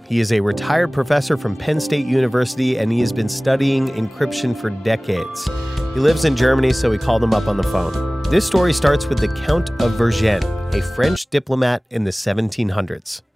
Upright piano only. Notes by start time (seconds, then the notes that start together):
0.51 C2 C3 D4 G4 C5
1.75 D4 G4 C5
2.99 C2 C3 D4 G4 B4
4.23 D4 G4 D5
5.46 C3 E4 A4 C5
5.77 E4 A4 C5
6.08 E4 A4 C5
6.39 E4 A4 B4
6.69 E4 C5
7.01 E4 A4 B4
7.31 E4 A4 D5
7.63 E4 A4 C5
7.94 C3 E4 A4 C5
8.25 E4 A4 C5
8.55 E4 A4 C5
8.86 E4 A4 C5
9.18 E4 A4 C5
9.48 E4 A4 D5
9.80 E4 A4 C5
10.10 E4 A4 B4
10.41 F4 A4 C5
10.72 F4 A4 C5
11.03 F4 A4 D5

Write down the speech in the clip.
He is a retired professor from Penn State University and he has been studying encryption for decades. He lives in Germany, so we called him up on the phone. This story starts with the Count of Vergennes, a French diplomat in the 1700s.